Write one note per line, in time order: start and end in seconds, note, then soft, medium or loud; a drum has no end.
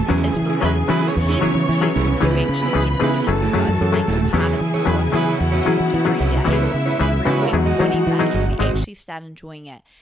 0.08 0.28 E2 loud
0.08 3.25 C#3 medium
0.08 3.24 E3 loud
0.08 0.49 F#3 medium
0.08 3.24 B3 medium
0.08 0.49 B3 medium
0.08 0.33 C#4 loud
0.08 0.49 C#4 medium
0.08 0.33 E4 medium
0.08 0.49 E4 medium
0.08 1.13 G#4 medium
0.08 0.33 G#4 loud
0.08 0.50 G#4 medium
0.08 1.13 G#5 medium
0.35 0.55 E3 medium
0.35 muted clean electric guitar stroke soft
0.48 0.61 C#4 medium
0.48 0.62 E4 medium
0.48 0.62 G#4 medium
0.61 0.81 E2 loud
0.61 0.82 F#3 medium
0.61 0.82 B3 medium
0.61 0.82 C#4 medium
0.61 0.70 E4 medium
0.61 0.82 E4 medium
0.61 0.70 G#4 medium
0.61 0.70 B4 loud
0.61 0.82 B4 medium
0.61 muted clean electric guitar stroke soft
0.75 muted clean electric guitar stroke soft
0.88 1.08 E3 medium
0.88 1.28 F#3 medium
0.88 1.28 B3 medium
0.88 1.02 C#4 medium
0.88 1.29 C#4 medium
0.88 1.11 E4 medium
0.88 1.29 E4 medium
0.88 1.02 E4 loud
0.88 1.29 F#4 medium
0.88 1.11 G#4 medium
0.88 1.01 G#4 medium
0.88 1.11 B4 loud
1.02 1.14 C#4 medium
1.02 1.15 E4 medium
1.02 1.15 G#4 medium
1.14 1.35 E2 loud
1.14 2.19 C#5 medium
1.14 2.19 C#6 medium
1.14 muted clean electric guitar stroke soft
1.29 1.41 C#4 medium
1.29 1.41 E4 medium
1.29 1.42 G#4 medium
1.41 1.52 E3 medium
1.41 1.71 F#3 medium
1.41 1.72 B3 medium
1.41 1.72 C#4 medium
1.41 1.56 C#4 medium
1.41 1.72 E4 medium
1.41 1.56 E4 medium
1.41 1.72 G#4 medium
1.41 1.54 G#4 medium
1.55 1.64 E3 medium
1.55 muted clean electric guitar stroke soft
1.69 1.87 E3 loud
1.69 muted clean electric guitar stroke soft
1.81 2.11 F#3 medium
1.81 2.12 B3 medium
1.81 2.12 C#4 medium
1.81 2.12 E4 medium
1.81 2.12 G#4 loud
1.81 muted clean electric guitar stroke soft
1.96 2.14 C2 loud
1.96 2.13 C#4 medium
1.96 2.09 E4 medium
1.96 2.08 G#4 loud
2.09 muted clean electric guitar stroke soft
2.21 2.41 C#2 loud
2.21 2.61 E3 medium
2.21 2.61 B3 medium
2.21 2.46 B3 medium
2.21 2.61 C#4 medium
2.21 2.62 D#4 medium
2.21 2.47 E4 medium
2.21 2.62 G#4 medium
2.21 2.47 G#4 loud
2.21 3.26 B4 medium
2.21 3.26 B5 medium
2.48 2.67 C#3 loud
2.48 muted clean electric guitar stroke soft
2.62 2.74 B3 medium
2.62 2.75 E4 medium
2.62 2.75 G#4 medium
2.73 2.94 C#2 medium
2.73 2.94 E3 medium
2.73 2.94 B3 medium
2.73 2.95 C#4 medium
2.73 2.95 D#4 medium
2.73 2.83 E4 medium
2.73 2.83 G#4 loud
2.73 2.95 G#4 medium
2.73 2.83 B4 medium
2.73 muted clean electric guitar stroke soft
2.89 muted clean electric guitar stroke soft
3.00 3.20 C#3 medium
3.00 3.27 E3 medium
3.00 3.27 B3 medium
3.00 3.15 B3 medium
3.00 3.27 C#4 medium
3.00 3.27 D#4 medium
3.00 3.18 E4 loud
3.00 3.15 E4 medium
3.00 3.27 G#4 loud
3.00 3.18 G#4 medium
3.00 3.14 G#4 medium
3.00 3.18 B4 loud
3.15 3.28 B3 medium
3.15 3.28 E4 medium
3.15 3.28 G#4 medium
3.27 3.47 F#1 loud
3.27 4.33 E3 medium
3.27 3.49 F#3 medium
3.27 3.49 A3 medium
3.27 4.33 A3 medium
3.27 3.49 C#4 medium
3.27 3.49 E4 medium
3.27 4.33 F#4 medium
3.27 3.49 G#4 loud
3.27 4.32 A4 medium
3.27 4.32 A5 medium
3.27 muted clean electric guitar stroke soft
3.42 3.54 A3 medium
3.42 3.55 E4 medium
3.42 3.55 G#4 medium
3.53 3.64 F#2 loud
3.53 3.84 F#3 medium
3.53 3.84 A3 medium
3.53 3.69 A3 medium
3.53 3.84 C#4 medium
3.53 3.84 E4 medium
3.53 3.69 E4 medium
3.53 3.85 G#4 medium
3.53 3.68 G#4 medium
3.68 3.78 F#2 medium
3.68 muted clean electric guitar stroke medium
3.81 4.00 F#2 loud
3.81 muted clean electric guitar stroke soft
3.92 4.23 F#3 loud
3.92 4.24 A3 medium
3.92 4.24 C#4 medium
3.92 4.24 E4 medium
3.92 4.24 G#4 loud
3.92 muted clean electric guitar stroke soft
4.08 4.27 D#1 medium
4.08 4.26 A3 medium
4.08 4.21 E4 medium
4.08 4.20 G#4 medium
4.21 muted clean electric guitar stroke soft
4.32 4.53 E2 loud
4.32 7.49 C#3 medium
4.32 4.74 F#3 medium
4.32 7.49 B3 medium
4.32 4.74 B3 medium
4.32 4.74 C#4 medium
4.32 7.49 E4 loud
4.32 4.74 E4 medium
4.32 4.59 E4 medium
4.32 4.40 G4 medium
4.32 5.38 G#4 medium
4.32 4.59 G#4 medium
4.32 4.59 C#5 loud
4.32 5.38 G#5 medium
4.41 4.77 G#4 medium
4.61 4.80 E3 medium
4.61 muted clean electric guitar stroke soft
4.74 4.86 E4 medium
4.74 4.86 G#4 medium
4.74 4.86 C#5 medium
4.85 5.06 E2 loud
4.85 5.06 F#3 medium
4.85 5.06 B3 medium
4.85 5.07 C#4 medium
4.85 5.07 E4 medium
4.85 4.95 E4 medium
4.85 4.95 G#4 medium
4.85 5.07 G#4 medium
4.85 4.95 B4 loud
4.85 muted clean electric guitar stroke soft
4.99 muted clean electric guitar stroke soft
5.12 5.33 E3 medium
5.12 5.53 F#3 medium
5.12 5.53 B3 medium
5.12 5.54 C#4 medium
5.12 5.26 E4 medium
5.12 5.30 E4 loud
5.12 5.54 E4 medium
5.12 5.30 G#4 loud
5.12 5.25 G#4 loud
5.12 5.54 G#4 medium
5.12 5.30 B4 loud
5.12 5.24 C#5 loud
5.25 5.38 E4 medium
5.25 5.39 G#4 medium
5.25 5.39 C#5 medium
5.39 5.59 E2 loud
5.39 6.44 F#4 medium
5.39 6.44 F#5 medium
5.39 muted clean electric guitar stroke soft
5.52 5.64 E4 medium
5.52 5.65 G#4 medium
5.52 5.66 C#5 loud
5.65 5.76 E3 medium
5.65 5.96 F#3 medium
5.65 5.97 B3 medium
5.65 5.97 C#4 medium
5.65 5.80 E4 medium
5.65 5.97 E4 medium
5.65 5.78 G#4 medium
5.65 5.97 G#4 loud
5.65 5.77 C#5 medium
5.78 5.90 E3 medium
5.78 muted clean electric guitar stroke medium
5.92 6.13 E3 loud
5.92 muted clean electric guitar stroke soft
6.05 6.36 F#3 loud
6.05 6.36 B3 medium
6.05 6.36 C#4 medium
6.05 6.37 E4 medium
6.05 6.37 G#4 loud
6.05 muted clean electric guitar stroke soft
6.19 6.39 C2 loud
6.19 6.38 E4 loud
6.19 6.32 G#4 medium
6.19 6.31 C#5 loud
6.32 muted clean electric guitar stroke soft
6.45 6.66 C#2 loud
6.45 6.86 E3 medium
6.45 8.57 G#3 medium
6.45 6.86 B3 medium
6.45 6.86 C#4 medium
6.45 6.71 E4 medium
6.45 6.86 E4 medium
6.45 7.51 E4 medium
6.45 6.53 F#4 medium
6.45 6.71 B4 medium
6.45 6.71 C#5 loud
6.45 7.51 E5 medium
6.53 6.90 G#4 loud
6.73 6.93 C#3 medium
6.73 muted clean electric guitar stroke soft
6.86 6.98 E4 medium
6.86 6.98 B4 medium
6.86 6.99 C#5 medium
6.99 7.19 C#2 loud
6.99 7.20 E3 medium
6.99 7.20 B3 medium
6.99 7.20 C#4 medium
6.99 7.20 D#4 medium
6.99 7.08 E4 medium
6.99 7.08 G#4 loud
6.99 7.20 G#4 loud
6.99 7.08 B4 medium
6.99 muted clean electric guitar stroke soft
7.12 muted clean electric guitar stroke soft
7.25 7.45 C#3 loud
7.25 7.53 E3 medium
7.25 7.52 B3 medium
7.25 7.53 C#4 medium
7.25 7.52 D#4 medium
7.25 7.39 E4 medium
7.25 7.60 F#4 loud
7.25 7.53 F#4 medium
7.25 7.60 G#4 loud
7.25 7.60 B4 loud
7.25 7.38 B4 medium
7.25 7.38 C#5 medium
7.39 7.52 E4 medium
7.39 7.53 B4 medium
7.39 7.53 C#5 medium
7.53 7.72 E2 medium
7.53 8.58 E3 medium
7.53 7.74 F#3 medium
7.53 7.75 B3 medium
7.53 8.59 D#4 medium
7.53 7.75 D#4 medium
7.53 7.75 E4 medium
7.53 8.58 F#4 medium
7.53 8.59 F#4 medium
7.53 7.75 G#4 loud
7.53 8.57 F#5 medium
7.53 muted clean electric guitar stroke soft
7.66 7.77 F#4 medium
7.66 7.79 G#4 medium
7.66 7.79 D#5 medium
7.79 7.89 E3 loud
7.79 8.10 F#3 medium
7.79 8.10 B3 medium
7.79 8.10 D#4 medium
7.79 8.10 E4 medium
7.79 7.93 F#4 medium
7.79 7.93 G#4 medium
7.79 8.10 G#4 medium
7.79 7.92 D#5 medium
7.93 8.03 E3 medium
7.93 muted clean electric guitar stroke soft
8.07 8.26 E3 loud
8.07 muted clean electric guitar stroke soft
8.19 8.49 F#3 medium
8.19 8.50 B3 medium
8.19 8.50 D#4 medium
8.19 8.50 E4 medium
8.19 8.33 F#4 medium
8.19 8.33 G#4 medium
8.19 8.50 G#4 loud
8.19 8.34 D#5 medium
8.34 8.53 G1 medium
8.34 8.48 F#4 medium
8.34 8.46 G#4 medium
8.34 8.45 D#5 medium
8.46 muted clean electric guitar stroke soft
8.59 8.69 G#1 loud
8.59 8.84 C3 medium
8.59 8.84 G#3 medium
8.59 8.84 C4 medium
8.59 8.84 D#4 medium
8.59 8.78 F#4 medium
8.59 8.84 F#4 medium
8.59 8.84 G#4 medium
8.59 8.72 C5 medium
8.59 8.71 D#5 medium
8.73 8.83 G#1 medium
8.73 muted clean electric guitar stroke medium